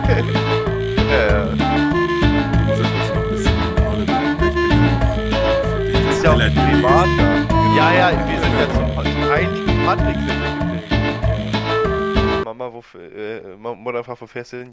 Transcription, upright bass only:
X:1
M:4/4
L:1/8
Q:1/4=193
K:Dm
V:1 name="Upright bass" clef=bass
A,,,4 A,,,2 ^C,,2 | D,,4 D,,2 A,,,2 | A,,,4 A,,,2 E,,2 | D,,4 D,,2 B,,,2 |
A,,,4 A,,,2 E,,2 | D,,4 D,,2 A,,,2 | A,,,4 A,,,2 A,,, ^C,, | D,,4 F,, z A,,,2 |
D,,4 F,, z A,,,2 | A,,,4 ^C,, z E,,2 |]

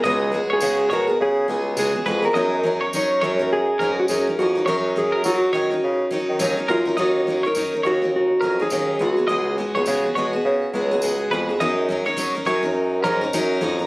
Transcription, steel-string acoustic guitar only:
X:1
M:4/4
L:1/16
Q:"Swing 16ths" 1/4=104
K:F#
V:1 name="Steel-string acoustic guitar"
[C,G,B,FG]2 [G,B,FG]2 [C,G,B,FG]2 [G,B,FG] [B,FG]3 [G,B,FG]2 [C,G,B,FG] [B,FG] [G,B,FG] [B,FG] | [F,CDA]2 [F,CDA]2 [F,CDA]2 [F,CDA] [CDA]3 [F,CDA]2 [F,CDA] [CDA] [F,CDA] [CDA] | [F,CDA]2 [F,CDA]2 [F,CDA]2 [F,CDA] [CDA]3 [F,CDA]2 [F,CDA] [CDA] [F,CDA] [CDA] | [D,F,CDA]2 [F,CDA] [CDA] [D,F,CDA] [CDA] [F,CDA] [CDA]3 [F,CDA] [CDA] [D,F,CDA]2 [G,B,FG] [B,FG] |
[C,G,B,FG]2 [G,B,FG] [B,FG] [C,G,B,FG] [B,FG] [G,B,FG] [B,FG]3 [G,B,FG] [B,FG] [C,G,B,FG]2 [G,B,FG] [B,FG] | [F,CDA]2 [F,CDA] [CDA] [F,CDA] [CDA] [F,CDA] [CDA]3 [F,CDA] [CDA] [F,CDA]2 [F,CDA] [CDA] |]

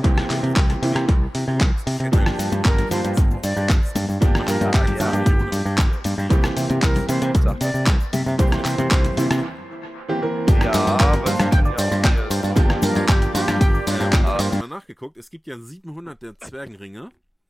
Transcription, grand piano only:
X:1
M:4/4
L:1/16
Q:1/4=115
K:Gdor
V:1 name="Grand piano"
[E,B,CG]6 [E,B,CE]2 z8 | [F,B,DG]6 [F,B,DF]2 z8 | [F,B,DG]6 [F,B,DF]2 z8 | [E,B,CG]6 [E,B,CE]2 z8 |
[E,B,CG]6 [E,B,CE]2 z4 z [E,B,CG] [E,B,CB]2 | [F,B,DG]6 [F,B,DF]2 z8 | [F,B,DG]6 [F,B,DF]2 z8 |]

